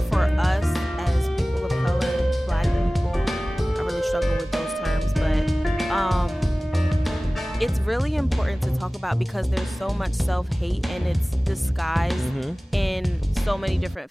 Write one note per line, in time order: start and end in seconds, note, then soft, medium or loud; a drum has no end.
0.12 0.37 C2 medium
0.12 0.64 D#4 loud
0.12 0.27 G4 medium
0.12 0.27 A#4 medium
0.12 0.27 D#5 medium
0.12 kick loud
0.12 closed hi-hat medium
0.43 muted clean electric guitar stroke soft
0.43 kick loud
0.43 closed hi-hat medium
0.43 tambourine soft
0.61 0.73 D#2 medium
0.61 1.09 F4 medium
0.61 0.71 G4 medium
0.61 0.71 A#4 medium
0.61 0.70 D#5 medium
0.61 closed hi-hat soft
0.75 1.05 G4 medium
0.75 1.05 A#4 medium
0.75 1.05 D#5 loud
0.75 snare loud
0.75 closed hi-hat medium
0.75 tambourine medium
0.93 0.98 C2 soft
1.07 1.21 C2 medium
1.07 1.41 G4 loud
1.07 muted clean electric guitar stroke soft
1.07 kick medium
1.07 closed hi-hat medium
1.07 tambourine medium
1.24 muted clean electric guitar stroke soft
1.24 closed hi-hat soft
1.38 1.52 C2 medium
1.38 1.89 A#4 loud
1.38 kick medium
1.38 closed hi-hat medium
1.38 tambourine medium
1.57 muted clean electric guitar stroke soft
1.57 closed hi-hat soft
1.70 1.84 C3 loud
1.70 1.84 G4 medium
1.70 1.85 A#4 medium
1.70 1.85 D#5 loud
1.70 closed hi-hat medium
1.70 tambourine medium
1.87 2.01 C5 loud
1.87 muted clean electric guitar stroke soft
1.87 kick loud
1.87 closed hi-hat medium
2.01 2.09 C2 soft
2.01 2.47 C5 loud
2.01 muted clean electric guitar stroke soft
2.01 snare loud
2.01 closed hi-hat medium
2.01 tambourine medium
2.19 2.30 C2 medium
2.19 muted clean electric guitar stroke medium
2.19 closed hi-hat soft
2.32 closed hi-hat medium
2.32 tambourine medium
2.49 2.62 G1 medium
2.49 2.62 G4 medium
2.49 2.62 A#4 medium
2.49 2.62 D#5 medium
2.49 closed hi-hat medium
2.63 2.89 F1 loud
2.63 2.86 D#4 medium
2.63 3.16 F4 loud
2.63 2.82 A4 medium
2.63 2.81 D5 medium
2.63 kick loud
2.63 closed hi-hat medium
2.63 tambourine soft
2.82 muted clean electric guitar stroke medium
2.95 muted clean electric guitar stroke soft
2.95 kick loud
2.95 closed hi-hat medium
2.95 tambourine soft
3.13 3.25 F1 loud
3.13 3.23 D#4 soft
3.13 3.61 G4 medium
3.13 3.23 A4 medium
3.13 3.22 D5 medium
3.13 closed hi-hat soft
3.27 3.56 D#4 medium
3.27 3.56 A4 medium
3.27 3.57 D5 medium
3.27 snare loud
3.27 closed hi-hat medium
3.27 tambourine medium
3.46 3.51 A1 soft
3.58 3.73 A1 loud
3.58 3.91 A4 loud
3.58 muted clean electric guitar stroke soft
3.58 kick medium
3.58 closed hi-hat medium
3.58 tambourine medium
3.76 muted clean electric guitar stroke medium
3.76 closed hi-hat medium
3.89 4.39 C5 loud
3.89 closed hi-hat medium
3.89 tambourine medium
4.07 4.14 G1 medium
4.07 muted clean electric guitar stroke soft
4.07 closed hi-hat soft
4.21 4.36 G1 medium
4.21 4.36 D#4 medium
4.21 4.36 A4 loud
4.21 4.36 D5 loud
4.21 closed hi-hat medium
4.21 tambourine medium
4.39 muted clean electric guitar stroke soft
4.39 closed hi-hat medium
4.53 4.98 D#5 loud
4.53 muted clean electric guitar stroke soft
4.53 snare loud
4.53 closed hi-hat medium
4.53 tambourine medium
4.71 muted clean electric guitar stroke soft
4.71 closed hi-hat soft
4.83 4.99 F1 medium
4.83 4.98 D#4 medium
4.83 4.99 A4 medium
4.83 4.99 D5 loud
4.83 closed hi-hat medium
4.83 tambourine medium
5.01 5.13 G1 medium
5.01 muted clean electric guitar stroke medium
5.01 closed hi-hat medium
5.15 5.41 F1 loud
5.15 5.61 D#4 loud
5.15 5.30 D#4 medium
5.15 5.31 A4 medium
5.15 5.31 D5 medium
5.15 kick medium
5.15 closed hi-hat medium
5.15 tambourine soft
5.34 muted clean electric guitar stroke soft
5.34 snare soft
5.34 closed hi-hat soft
5.47 muted clean electric guitar stroke soft
5.47 kick loud
5.47 closed hi-hat medium
5.47 tambourine soft
5.64 5.76 G1 medium
5.64 5.74 D#4 soft
5.64 6.29 F4 loud
5.64 5.74 A4 medium
5.64 5.74 D5 medium
5.64 closed hi-hat soft
5.78 6.07 D#4 medium
5.78 6.08 A4 medium
5.78 6.08 D5 loud
5.78 snare medium
5.78 closed hi-hat medium
5.78 tambourine medium
5.97 6.02 F1 soft
5.97 closed hi-hat soft
6.10 6.25 F1 medium
6.10 muted clean electric guitar stroke soft
6.10 kick medium
6.10 closed hi-hat medium
6.10 tambourine medium
6.27 7.36 D#4 medium
6.27 muted clean electric guitar stroke medium
6.27 closed hi-hat medium
6.42 6.56 F1 loud
6.42 kick medium
6.42 closed hi-hat medium
6.42 tambourine soft
6.60 muted clean electric guitar stroke soft
6.60 closed hi-hat soft
6.73 6.87 F2 loud
6.73 6.87 D#4 medium
6.73 6.88 A4 medium
6.73 6.88 D5 medium
6.73 closed hi-hat medium
6.73 tambourine medium
6.91 muted clean electric guitar stroke soft
6.91 kick loud
6.91 closed hi-hat medium
7.05 7.12 F1 soft
7.05 7.17 A3 medium
7.05 7.17 D#4 medium
7.05 7.17 A4 medium
7.05 muted clean electric guitar stroke soft
7.05 snare loud
7.05 closed hi-hat medium
7.05 tambourine medium
7.22 7.34 F1 medium
7.22 muted clean electric guitar stroke soft
7.22 closed hi-hat soft
7.35 7.56 A3 loud
7.35 7.47 D#4 medium
7.35 7.56 D#4 loud
7.35 7.56 A4 loud
7.35 7.47 A4 medium
7.35 7.48 D5 medium
7.35 open hi-hat medium
7.35 tambourine medium
7.53 7.65 A#1 medium
7.53 7.63 D#4 soft
7.53 7.63 A4 medium
7.53 7.62 D5 medium
7.53 closed hi-hat medium
7.68 7.82 C2 loud
7.68 kick medium
7.68 closed hi-hat medium
8.00 kick medium
8.00 closed hi-hat medium
8.17 8.28 D#2 medium
8.17 closed hi-hat soft
8.31 8.45 C2 medium
8.31 snare medium
8.31 closed hi-hat medium
8.63 8.76 C3 loud
8.63 kick medium
8.63 closed hi-hat medium
8.80 closed hi-hat soft
8.94 closed hi-hat medium
9.11 9.22 A#2 medium
9.11 closed hi-hat soft
9.26 closed hi-hat medium
9.43 9.54 C2 medium
9.43 closed hi-hat medium
9.57 snare loud
9.57 closed hi-hat medium
9.74 closed hi-hat soft
9.88 10.02 A#1 medium
9.88 closed hi-hat medium
10.06 10.17 A#1 medium
10.06 closed hi-hat medium
10.20 10.34 C2 loud
10.20 kick medium
10.20 closed hi-hat medium
10.52 kick medium
10.52 closed hi-hat medium
10.70 10.81 A#1 medium
10.70 closed hi-hat soft
10.83 10.91 D#2 soft
10.83 snare loud
10.83 closed hi-hat medium
11.01 11.12 D#2 medium
11.15 kick medium
11.15 closed hi-hat medium
11.32 11.44 C2 medium
11.32 closed hi-hat medium
11.46 11.72 C2 medium
11.46 kick medium
11.46 closed hi-hat medium
11.65 closed hi-hat soft
11.79 closed hi-hat medium
11.96 12.07 D#2 medium
11.96 kick loud
11.96 closed hi-hat medium
12.10 snare loud
12.10 closed hi-hat medium
12.27 closed hi-hat soft
12.42 closed hi-hat medium
12.59 closed hi-hat soft
12.73 12.87 F1 loud
12.73 kick medium
12.73 closed hi-hat medium
13.05 kick medium
13.05 closed hi-hat medium
13.22 13.33 G1 medium
13.22 closed hi-hat soft
13.36 13.50 F1 loud
13.36 snare medium
13.36 closed hi-hat medium
13.67 13.82 F2 loud
13.67 kick medium
13.67 closed hi-hat medium
13.85 closed hi-hat medium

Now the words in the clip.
for us as people of color, black people, I really struggle with those terms, but um it's really important to talk about because there's so much self-hate and it's disguised Mm-hmm. in so many different